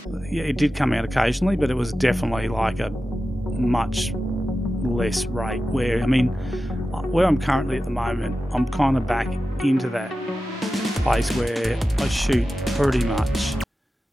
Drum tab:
HH |------------------------------------------------|------------------------------------------------|------------------------------------------------|------------------------------------------------|
SD |------------------------------------------------|------------------------------------------------|------------------------------------------------|------------------------------------------------|
BD |------------------------------------------------|------------------------------------------------|------------------------------------------------|------------------------------------------------|

HH |------------------------------------------------|------------------------------------------------|------------------------------------------------|------------------------------------------------|
SD |------------------------------------------------|------------------------------------------------|------------------------------------------------|------------------------------------o---o---o---|
BD |------------------------------------------------|------------------------------------------------|------------------------------------------------|------------------------------------------------|

HH |x-----x--x--x-----x-----x-----x--x--x-----x-----|x-----x--x--x-----x-----x-----x--x--x-----x-----|
SD |------------o--o-----o--------------o-----o-----|------------o--o-----o--------------o-----------|
BD |o-----------------------------o--------o--------|o-----------------o-----------o-----------------|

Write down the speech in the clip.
yeah, it did come out occasionally, but it was definitely like a much less rate. Where, I mean, where I'm currently at the moment, I'm kind of back into that place where I shoot pretty much.